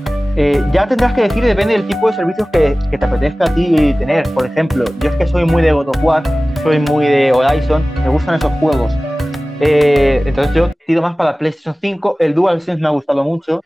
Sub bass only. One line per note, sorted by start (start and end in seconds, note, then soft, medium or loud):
0.06 0.44 G1 loud
0.54 0.78 A1 loud
0.99 1.12 G1 loud
1.30 1.55 G1 loud
2.54 2.91 G1 loud
3.01 3.26 A1 loud
3.46 3.59 G1 medium
3.78 4.02 G1 loud
5.01 5.39 B1 loud
5.49 5.73 C#2 medium
5.94 6.07 A1 medium
6.25 6.50 B1 loud
7.49 7.86 B1 loud
7.96 8.21 C#2 loud
8.41 8.54 A1 loud
8.72 8.97 B1 loud
9.96 10.34 G1 loud
10.43 10.68 A1 loud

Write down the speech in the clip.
Eh, ya tendrás que decir, depende del tipo de servicios que, que te apetezca a ti tener. Por ejemplo, yo es que soy muy de God of War, soy muy de Horizon, me gustan esos juegos. Eh, entonces yo tiro más para la PlayStation 5, el DualSense me ha gustado mucho,